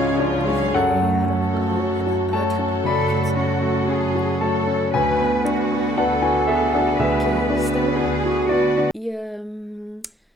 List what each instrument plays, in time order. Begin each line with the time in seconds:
Already playing: double bass section C#2, grand piano G#2 C#4 F4 F#4, trombone section C#3 G#3, cello section C#3, viola section G#3 C#4, bassoon G#3, french horn section C#4 F4, clarinet F4, violin section G#4 F5, trumpet section G#4, oboe C#5
0.17 viola section F3 F4, grand piano D4, violin section F4 C#5
0.46 viola section G#3 C#4, grand piano C#4, violin section G#4 F5
0.74 grand piano F#2 A4 F#5, double bass section F#2
1.02 grand piano A3
1.26 grand piano C#4, viola section F#4, violin section A4 C#5
1.54 grand piano A3
1.79 double bass section F#2, grand piano C#4
2.07 grand piano F#4
2.33 grand piano A3 C#5 A5, viola section F#4, violin section A4 C#5
2.59 grand piano C#4
2.84 double bass section F#2, grand piano C#3 D5 B5, cello section A4
3.11 grand piano A3
3.37 grand piano C#4, cello section F#4, viola section F#4, violin section A4 C#5
3.62 grand piano A3
3.88 double bass section F#2, grand piano C#4, cello section G#4
4.15 grand piano F#4
4.40 grand piano A3 C#5 A5, viola section F#4, cello section A4, violin section A4
4.44 violin section C#5
4.67 grand piano C#4
4.92 double bass section D2, grand piano D2 B4 G#5, viola section F#4, violin section B4 D5, cello section B4
5.20 grand piano B3
5.44 grand piano D4, cello section F#4, viola section F#4, violin section B4 D5
5.72 grand piano B3
5.96 double bass section D2, grand piano D4 B4 F#5, cello section A4
6.22 grand piano F#4 B4 G#5
6.47 grand piano B3 G#4 E5, viola section F#4, violin section B4 D5
6.73 grand piano D4 A4 F#5
6.97 double bass section D2, grand piano D2 G#4 E5, cello section B4
7.25 grand piano B3
7.46 grand piano D4, viola section F#4, violin section B4 D5
7.74 grand piano B3
7.97 double bass section D2, grand piano D4, cello section G#4
8.26 grand piano F#4
8.47 cello section F#4, viola section F#4, grand piano F#4 D5, violin section B4 D5
8.52 grand piano B3
8.78 grand piano D4